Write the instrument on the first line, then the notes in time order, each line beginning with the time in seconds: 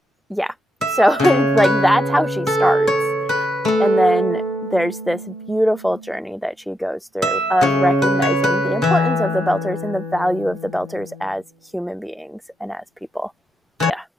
guzheng
0.81 E5
1.20 C#3
1.24 C#5
1.57 C#5
1.64 B4
2.47 A4
2.87 C#5
3.29 B4
3.65 A3 A4
7.22 E5
7.61 C#3 C#5
8.02 B4
8.22 C#5
8.44 B4
8.82 E3 E5
13.80 E3 C#5